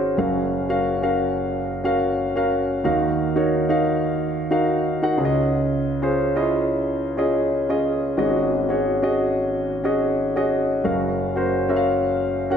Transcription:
0.00 0.14 G#1 medium
0.00 0.14 G#2 medium
0.00 0.17 C#4 medium
0.00 0.18 F#4 medium
0.00 0.20 G#4 medium
0.00 0.18 A#4 medium
0.00 0.20 C5 medium
0.00 0.20 D#5 medium
0.17 2.81 F#1 medium
0.17 2.81 F#2 medium
0.17 0.58 C#4 medium
0.17 0.58 F#4 medium
0.17 0.59 A#4 medium
0.17 0.59 F5 medium
0.69 0.95 C#4 medium
0.69 0.95 F#4 medium
0.69 0.96 A#4 medium
0.69 0.96 F5 medium
1.02 1.69 C#4 medium
1.02 1.69 F#4 medium
1.02 1.70 A#4 medium
1.02 1.70 F5 medium
1.84 2.25 C#4 medium
1.84 2.25 F#4 medium
1.84 2.25 A#4 medium
1.84 2.25 F5 medium
2.36 2.75 C#4 medium
2.36 2.75 F#4 medium
2.36 2.76 A#4 medium
2.36 2.76 F5 medium
2.84 5.14 D#2 medium
2.84 5.14 D#3 medium
2.84 3.25 D#4 medium
2.84 3.25 F#4 medium
2.84 3.25 A#4 medium
2.84 3.25 F5 medium
3.36 3.62 D#4 medium
3.36 3.62 F#4 medium
3.36 3.62 A#4 medium
3.36 3.62 C#5 medium
3.69 4.36 D#4 medium
3.69 4.36 F#4 medium
3.69 4.36 A#4 medium
3.69 4.36 F5 medium
4.51 4.91 D#4 medium
4.51 4.92 F#4 medium
4.51 4.92 A#4 medium
4.51 4.92 F5 medium
5.02 5.18 D#4 medium
5.02 5.18 F#4 medium
5.02 5.18 A#4 medium
5.02 5.18 F#5 medium
5.17 7.81 C#2 medium
5.17 7.80 C#3 medium
5.17 5.84 C#4 medium
5.17 5.84 F4 medium
5.17 5.85 G#4 medium
5.17 5.25 C#5 medium
5.25 5.88 D#5 medium
6.02 6.28 C#4 medium
6.02 6.29 F4 medium
6.02 6.29 G#4 medium
6.02 6.29 C5 medium
6.36 7.02 C#4 medium
6.36 6.42 E4 medium
6.36 7.03 G#4 medium
6.36 7.03 D#5 medium
6.42 7.06 F4 medium
7.17 7.58 C#4 medium
7.17 7.58 F4 medium
7.17 7.59 G#4 medium
7.17 7.59 D#5 medium
7.69 8.08 C#4 medium
7.69 8.09 F4 medium
7.69 8.09 G#4 medium
7.69 8.09 D#5 medium
8.17 10.81 G#1 medium
8.17 10.81 G#2 medium
8.17 8.58 C#4 medium
8.17 8.58 F#4 medium
8.17 8.59 G#4 medium
8.17 8.59 D#5 medium
8.69 8.95 C#4 medium
8.69 8.95 F#4 medium
8.69 8.96 G#4 medium
8.69 8.96 C#5 medium
9.02 9.69 C#4 medium
9.02 9.69 F#4 medium
9.02 9.70 G#4 medium
9.02 9.70 D#5 medium
9.84 10.25 C#4 medium
9.84 10.25 F#4 medium
9.84 10.25 G#4 medium
9.84 10.25 D#5 medium
10.36 10.75 C#4 medium
10.36 10.75 F#4 medium
10.36 10.76 G#4 medium
10.36 10.76 D#5 medium
10.84 12.57 F#1 medium
10.84 12.57 F#2 medium
10.84 11.25 C#4 medium
10.84 11.25 F#4 medium
10.84 11.25 A#4 medium
10.84 11.25 F5 medium
11.36 11.62 C#4 medium
11.36 11.62 F#4 medium
11.36 11.62 A#4 medium
11.36 11.62 C5 medium
11.69 12.36 C#4 medium
11.69 12.36 F#4 medium
11.69 12.36 A#4 medium
11.69 11.76 E5 medium
11.76 12.39 F5 medium
12.50 12.57 C#4 medium
12.50 12.57 F#4 medium
12.50 12.57 A#4 medium
12.50 12.57 F#5 medium

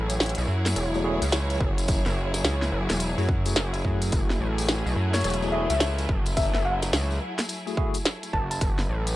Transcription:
0.00 0.35 A1 loud
0.00 9.16 F#3 medium
0.00 9.16 E4 medium
0.00 9.16 G#4 medium
0.00 4.13 C#5 medium
0.10 closed hi-hat medium
0.10 tambourine medium
0.20 snare loud
0.20 closed hi-hat soft
0.20 tambourine medium
0.23 closed hi-hat soft
0.26 closed hi-hat soft
0.29 closed hi-hat medium
0.35 0.46 B1 loud
0.35 closed hi-hat medium
0.35 tambourine soft
0.48 0.75 F#2 loud
0.66 snare medium
0.66 closed hi-hat medium
0.66 tambourine medium
0.76 1.19 E1 medium
0.76 closed hi-hat medium
0.76 tambourine medium
0.94 1.02 A3 medium
0.94 1.02 E4 medium
0.94 1.02 F#4 medium
0.94 1.02 G#4 medium
0.94 tambourine soft
1.04 1.23 A3 medium
1.04 1.23 E4 medium
1.04 1.23 F#4 medium
1.04 1.23 G#4 loud
1.22 1.59 C#2 loud
1.22 closed hi-hat medium
1.22 tambourine medium
1.32 snare loud
1.32 closed hi-hat medium
1.32 tambourine medium
1.50 closed hi-hat soft
1.50 tambourine soft
1.60 2.03 F#1 medium
1.60 kick loud
1.78 closed hi-hat medium
1.78 tambourine medium
1.88 kick loud
1.88 closed hi-hat medium
1.88 tambourine medium
2.06 2.43 F#1 loud
2.06 snare soft
2.06 tambourine soft
2.34 snare soft
2.34 closed hi-hat medium
2.34 tambourine medium
2.44 2.71 C#2 loud
2.44 snare loud
2.44 closed hi-hat medium
2.44 tambourine medium
2.62 snare soft
2.62 tambourine soft
2.72 2.87 F#1 loud
2.90 3.15 E1 loud
2.90 snare soft
2.90 closed hi-hat medium
2.90 tambourine medium
3.00 closed hi-hat medium
3.00 tambourine medium
3.18 3.55 F#2 loud
3.18 3.26 A3 medium
3.18 3.26 E4 medium
3.18 3.26 F#4 medium
3.18 3.26 G#4 medium
3.18 tambourine soft
3.29 kick loud
3.45 3.58 A3 medium
3.45 3.58 E4 medium
3.45 3.58 F#4 medium
3.45 3.58 G#4 medium
3.45 closed hi-hat medium
3.45 tambourine medium
3.56 3.83 F#1 medium
3.56 snare loud
3.56 closed hi-hat medium
3.56 tambourine medium
3.74 closed hi-hat soft
3.74 tambourine soft
3.84 4.11 F#2 loud
3.84 5.38 A3 medium
3.84 5.38 E4 medium
3.84 5.38 F#4 medium
3.84 5.38 G#4 medium
3.84 kick medium
4.02 closed hi-hat medium
4.02 tambourine medium
4.12 4.39 F#1 medium
4.12 8.61 A3 medium
4.12 kick loud
4.12 closed hi-hat medium
4.12 tambourine medium
4.30 snare soft
4.30 tambourine soft
4.40 4.83 A1 loud
4.58 closed hi-hat medium
4.58 tambourine medium
4.69 snare loud
4.69 closed hi-hat medium
4.69 tambourine medium
4.86 4.95 B1 loud
4.86 tambourine soft
4.96 5.23 F#2 loud
5.14 5.21 C#5 medium
5.14 snare medium
5.14 closed hi-hat soft
5.14 tambourine medium
5.21 closed hi-hat soft
5.24 5.68 E1 loud
5.24 5.36 C#5 medium
5.24 closed hi-hat medium
5.24 tambourine medium
5.30 closed hi-hat soft
5.34 closed hi-hat soft
5.42 5.51 A3 medium
5.42 5.51 E4 medium
5.42 5.51 F#4 medium
5.42 5.51 G#4 medium
5.42 tambourine soft
5.52 5.71 A3 loud
5.52 5.71 E4 medium
5.52 5.71 F#4 medium
5.52 5.71 G#4 loud
5.52 5.64 E5 medium
5.70 6.07 C#2 loud
5.70 5.77 E5 medium
5.70 closed hi-hat medium
5.70 tambourine medium
5.80 snare loud
5.80 closed hi-hat medium
5.80 tambourine medium
5.98 closed hi-hat soft
5.98 tambourine soft
6.09 6.52 F#1 medium
6.09 kick loud
6.26 closed hi-hat soft
6.26 tambourine medium
6.37 6.48 E5 medium
6.37 kick loud
6.37 closed hi-hat medium
6.37 tambourine medium
6.54 6.91 F#1 loud
6.54 6.61 E5 medium
6.54 snare soft
6.54 tambourine soft
6.65 6.87 F#5 medium
6.82 snare soft
6.82 closed hi-hat medium
6.82 tambourine medium
6.93 7.19 C#2 loud
6.93 snare loud
6.93 closed hi-hat medium
6.93 tambourine medium
7.11 tambourine soft
7.38 snare medium
7.38 closed hi-hat medium
7.38 tambourine medium
7.49 closed hi-hat medium
7.49 tambourine medium
7.67 7.75 A3 medium
7.67 7.75 E4 medium
7.67 7.75 F#4 medium
7.67 7.75 G#4 medium
7.67 tambourine soft
7.77 7.96 A3 medium
7.77 7.96 E4 medium
7.77 7.96 F#4 medium
7.77 7.96 G#4 loud
7.77 kick loud
7.94 closed hi-hat medium
7.94 tambourine medium
8.05 snare loud
8.05 closed hi-hat medium
8.05 tambourine medium
8.23 closed hi-hat soft
8.23 tambourine soft
8.33 8.60 F#1 loud
8.33 8.45 A5 medium
8.33 kick medium
8.51 8.58 A5 medium
8.51 closed hi-hat medium
8.51 tambourine medium
8.61 8.88 F#1 loud
8.61 9.16 B4 medium
8.61 kick loud
8.61 closed hi-hat medium
8.61 tambourine medium
8.79 snare soft
8.79 tambourine soft
8.89 9.16 A1 loud
9.07 closed hi-hat medium
9.07 tambourine medium

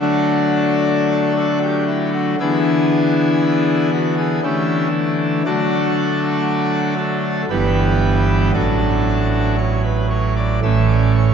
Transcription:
0.00 2.36 D3 medium
0.00 2.35 F#3 medium
0.00 2.36 A3 medium
0.00 1.33 D4 medium
0.00 1.33 F#4 medium
0.00 1.32 A4 loud
1.37 1.58 D4 medium
1.37 1.59 F#4 medium
1.37 1.58 A4 medium
1.62 1.84 G4 medium
1.88 2.10 E4 medium
2.13 2.35 F#4 medium
2.40 4.40 D3 medium
2.40 4.40 E3 medium
2.40 4.40 B3 medium
2.40 3.89 D4 medium
2.40 3.89 E4 medium
2.40 3.89 G#4 loud
3.93 4.15 F#4 loud
4.18 4.40 G#4 loud
4.44 5.42 D3 medium
4.44 5.43 E3 medium
4.44 5.42 A3 medium
4.44 4.87 C#4 medium
4.44 4.87 E4 medium
4.44 4.87 G4 medium
5.45 7.45 D3 medium
5.45 7.45 F#3 medium
5.45 7.45 A3 medium
5.45 6.94 D4 medium
5.45 6.94 F#4 medium
5.45 6.94 A4 loud
6.98 7.42 A4 medium
7.50 8.51 G1 medium
7.50 8.51 G2 medium
7.50 8.51 E3 medium
7.50 8.51 G3 medium
7.50 8.51 B3 medium
7.50 8.51 E4 medium
7.50 8.51 G4 medium
7.50 8.51 B4 medium
8.53 10.60 A1 medium
8.53 10.60 A2 medium
8.53 10.60 F#3 medium
8.53 9.56 D4 medium
8.53 9.56 F#4 medium
8.53 9.56 A4 medium
9.58 9.81 C#5 medium
9.84 10.07 B4 medium
10.10 10.33 C#5 medium
10.36 10.59 D5 medium
10.63 11.34 A1 medium
10.63 11.34 A2 medium
10.63 11.34 E3 soft
10.63 11.34 A3 soft
10.63 11.34 C#4 soft
10.63 10.86 E5 medium
10.89 11.12 D5 medium
11.16 11.34 C#5 medium

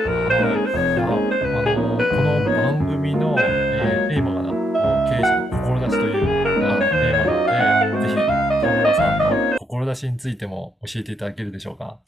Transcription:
0.05 0.34 A#1 medium
0.05 0.28 A#4 medium
0.30 0.44 C5 loud
0.39 0.62 G#3 medium
0.39 0.62 A#3 medium
0.39 0.62 C4 medium
0.39 0.63 C#4 soft
0.39 0.63 D#4 medium
0.43 0.57 A#4 loud
0.55 0.67 G#4 medium
0.66 0.78 C5 medium
0.74 1.03 F1 medium
0.74 1.03 F2 medium
0.74 0.99 C#5 loud
0.98 1.13 F4 medium
1.07 1.30 G#3 soft
1.07 1.30 A#3 medium
1.07 1.30 C4 medium
1.07 1.31 C#4 soft
1.07 1.31 D#4 medium
1.11 1.30 G#4 medium
1.31 1.46 C5 medium
1.41 1.71 C#2 medium
1.41 1.65 B4 medium
1.66 1.73 G#4 medium
1.76 1.99 F3 medium
1.76 1.99 A#3 medium
1.76 1.99 B3 medium
1.76 1.99 C#4 medium
1.76 2.00 D#4 medium
1.99 2.49 B4 medium
2.10 2.40 G#1 medium
2.10 2.40 G#2 medium
2.45 2.68 F3 medium
2.45 2.68 A#3 medium
2.45 2.68 B3 soft
2.45 2.68 C#4 medium
2.45 2.68 D#4 medium
2.45 2.68 C#5 medium
2.80 3.09 F#2 medium
3.13 3.36 F#3 medium
3.13 3.36 G#3 medium
3.13 3.37 A#3 medium
3.13 3.37 F4 medium
3.37 3.87 C5 loud
3.47 3.77 C#2 medium
3.81 4.04 F#3 medium
3.81 4.04 G#3 medium
3.81 4.05 A#3 medium
3.81 4.05 F4 medium
3.85 4.05 C#5 medium
4.16 4.46 F#2 medium
4.49 4.73 F#3 medium
4.49 4.73 A#3 medium
4.49 4.73 E4 medium
4.75 5.17 E5 medium
4.84 5.14 C#2 medium
5.18 5.42 F#3 medium
5.18 5.42 A#3 soft
5.18 5.42 E4 medium
5.23 5.35 F#5 medium
5.52 5.82 B1 medium
5.86 6.10 G#3 medium
5.86 6.10 B3 soft
5.86 6.10 C#4 medium
5.86 6.10 D#4 medium
5.92 6.10 A#4 medium
6.14 6.28 G4 medium
6.22 6.51 F#1 medium
6.26 6.44 G#4 medium
6.45 6.62 A#4 medium
6.56 6.79 G#3 medium
6.56 6.79 B3 medium
6.56 6.79 C#4 soft
6.56 6.79 D#4 medium
6.61 6.80 B4 medium
6.80 6.95 C#5 loud
6.91 7.20 D#2 medium
6.91 7.12 C5 medium
7.13 7.29 C#5 medium
7.24 7.47 F#3 medium
7.24 7.48 C#4 medium
7.24 7.48 D#4 medium
7.24 7.48 F4 medium
7.24 7.47 D#5 medium
7.47 7.61 F5 loud
7.58 7.88 G#2 medium
7.58 7.88 C4 medium
7.58 7.84 F#5 loud
7.82 7.97 A4 medium
7.92 8.16 G#3 medium
7.92 8.16 A3 soft
7.92 8.16 C4 medium
7.92 8.16 F#4 medium
7.92 8.16 C5 medium
8.16 8.31 D#5 medium
8.27 8.57 C#2 medium
8.27 8.49 F5 loud
8.50 8.65 D#5 medium
8.62 8.85 A#3 medium
8.62 8.85 C4 medium
8.62 8.85 C#4 medium
8.62 8.85 D#4 medium
8.62 8.85 F4 medium
8.62 8.84 C#5 loud
8.84 9.01 D#5 loud
8.98 9.26 G#1 medium
8.98 9.19 F5 loud
9.19 9.33 D#5 medium
9.30 9.53 A#3 medium
9.30 9.53 C4 medium
9.30 9.53 C#4 medium
9.30 9.54 D#4 medium
9.30 9.54 F4 medium
9.30 9.53 C#5 medium
9.52 9.58 C5 loud

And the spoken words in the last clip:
はい。いや、あのーこの番組の、えーはいテーマがな、経営者の志というあのあテーマなので、ぜひ田村さんの志についても教えていただけるでしょうか。